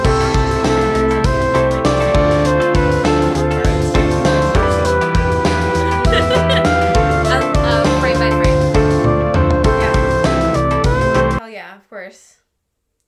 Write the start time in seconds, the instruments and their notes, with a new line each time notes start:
0.04 fingered electric bass C2, analog synth pad C3 A3 E4, grand piano C3 A3 C4 E4 G4 A4, flugelhorn A4, muted clean electric guitar stroke, kick, crash
0.20 clean electric guitar G3 C4 E4 A4, closed hi-hat
0.34 fingered electric bass C2, clean electric guitar G3 C4 E4 A4, kick, closed hi-hat
0.51 muted clean electric guitar stroke, closed hi-hat
0.64 fingered electric bass C2, clean electric guitar G3 C4 E4 A4, flugelhorn A4, snare, tambourine
0.81 muted clean electric guitar stroke, closed hi-hat
0.94 fingered electric bass C2, muted clean electric guitar stroke, closed hi-hat
1.11 clean electric guitar G3 C4 E4 A4, closed hi-hat
1.24 fingered electric bass C2, flugelhorn C5, kick, closed hi-hat
1.41 muted clean electric guitar stroke, closed hi-hat
1.54 fingered electric bass C2, clean electric guitar G3 C4 E4 A4, grand piano A3 C4 E4 G4 C5, closed hi-hat
1.71 muted clean electric guitar stroke, closed hi-hat
1.85 fingered electric bass C2, flugelhorn D5, muted clean electric guitar stroke, snare, tambourine
2.01 clean electric guitar G3 C4 E4 A4, closed hi-hat
2.14 fingered electric bass D2, grand piano D3 A3 C4 D4 F4 A4, analog synth pad D3 C4 F4, kick, crash
2.31 muted clean electric guitar stroke, closed hi-hat
2.44 flugelhorn C5, muted clean electric guitar stroke, closed hi-hat
2.60 clean electric guitar A3 C4 F4 A4, closed hi-hat
2.74 fingered electric bass D2, clean electric guitar A3 C4 F4 A4, flugelhorn B4, kick, closed hi-hat
2.91 muted clean electric guitar stroke, closed hi-hat
3.04 fingered electric bass D2, clean electric guitar A3 C4 F4 A4, flugelhorn A4, snare, tambourine
3.21 muted clean electric guitar stroke, closed hi-hat
3.34 fingered electric bass D2, flugelhorn A4, muted clean electric guitar stroke, closed hi-hat
3.51 clean electric guitar A3 C4 F4 A4, closed hi-hat
3.65 fingered electric bass D2, muted clean electric guitar stroke, kick, closed hi-hat
3.81 muted clean electric guitar stroke, closed hi-hat
3.94 fingered electric bass D2, clean electric guitar A3 C4 F4 A4, grand piano A3 C4 D4 F4 A4, kick, closed hi-hat
4.11 muted clean electric guitar stroke, closed hi-hat
4.25 fingered electric bass D2, flugelhorn C5, snare, tambourine
4.41 muted clean electric guitar stroke, closed hi-hat
4.55 fingered electric bass E2, grand piano E3 G3 B3 E4 G4 A4, analog synth pad E3 B3 G4, clean electric guitar G3 B3 E4 G4, flugelhorn D5, kick, closed hi-hat
4.62 grand piano B4
4.71 closed hi-hat
4.85 flugelhorn B4, muted clean electric guitar stroke, closed hi-hat
5.01 clean electric guitar G3 B3 E4 G4, closed hi-hat
5.15 fingered electric bass E2, clean electric guitar G3 B3 E4 G4, kick, closed hi-hat
5.32 muted clean electric guitar stroke, closed hi-hat
5.45 fingered electric bass E2, clean electric guitar G3 B3 E4 G4, flugelhorn B4, snare, tambourine
5.61 muted clean electric guitar stroke, closed hi-hat
5.75 fingered electric bass E2, muted clean electric guitar stroke, closed hi-hat
5.91 clean electric guitar G3 B3 E4 G4, closed hi-hat
6.05 fingered electric bass E2, flugelhorn E5, kick, closed hi-hat
6.22 muted clean electric guitar stroke, closed hi-hat
6.35 fingered electric bass E2, grand piano E3 G3 B3 G4 B4, clean electric guitar G3 B3 E4 G4, closed hi-hat
6.51 muted clean electric guitar stroke, closed hi-hat
6.65 fingered electric bass E2, flugelhorn F5, muted clean electric guitar stroke, snare, tambourine
6.81 clean electric guitar G3 B3 E4 G4, closed hi-hat
6.95 fingered electric bass D2, grand piano D3 A3 C4 D4 F4 A4, analog synth pad D3 C4 F4, clean electric guitar F3 C4 D4 A4, kick, closed hi-hat
7.11 muted clean electric guitar stroke, closed hi-hat
7.24 flugelhorn E5, muted clean electric guitar stroke, closed hi-hat
7.41 clean electric guitar F3 C4 D4 A4, closed hi-hat
7.54 fingered electric bass D2, clean electric guitar F3 C4 D4 A4, flugelhorn D5, kick, closed hi-hat
7.71 closed hi-hat
7.84 fingered electric bass D2, clean electric guitar F3 C4 D4 A4, flugelhorn C5, snare, tambourine
8.01 muted clean electric guitar stroke, closed hi-hat
8.14 fingered electric bass D2, flugelhorn C5, muted clean electric guitar stroke, closed hi-hat
8.31 clean electric guitar F3 C4 D4 A4, closed hi-hat
8.44 fingered electric bass D2, kick, closed hi-hat
8.61 muted clean electric guitar stroke, closed hi-hat
8.74 fingered electric bass D2, clean electric guitar F3 C4 D4 A4, grand piano A3 C4 D4 F4 A4, kick, closed hi-hat
8.91 muted clean electric guitar stroke, closed hi-hat
9.04 fingered electric bass D2, flugelhorn D5, muted clean electric guitar stroke, high tom
9.21 muted clean electric guitar stroke
9.34 fingered electric bass D2, clean electric guitar F3 C4 D4 A4, flugelhorn C5, mid tom
9.51 muted clean electric guitar stroke, floor tom
9.64 fingered electric bass C2, grand piano C3 A3 C4 E4 G4 A4, analog synth pad C3 E3 A3, flugelhorn C5, muted clean electric guitar stroke, kick, closed hi-hat
9.81 clean electric guitar G3 C4 E4 A4, closed hi-hat
9.94 fingered electric bass C2, clean electric guitar G3 C4 E4 A4, kick, closed hi-hat
10.11 muted clean electric guitar stroke, closed hi-hat
10.24 fingered electric bass C2, clean electric guitar G3 C4 E4 A4, flugelhorn E5, snare, tambourine
10.41 muted clean electric guitar stroke, closed hi-hat
10.54 fingered electric bass C2, flugelhorn D5, muted clean electric guitar stroke, closed hi-hat
10.71 clean electric guitar G3 C4 E4 A4, closed hi-hat
10.84 fingered electric bass C2, flugelhorn C5, kick, closed hi-hat
11.01 muted clean electric guitar stroke, closed hi-hat
11.14 fingered electric bass C2, grand piano E3 A3 C4 G4 C5, clean electric guitar G3 C4 E4 A4, closed hi-hat
11.31 closed hi-hat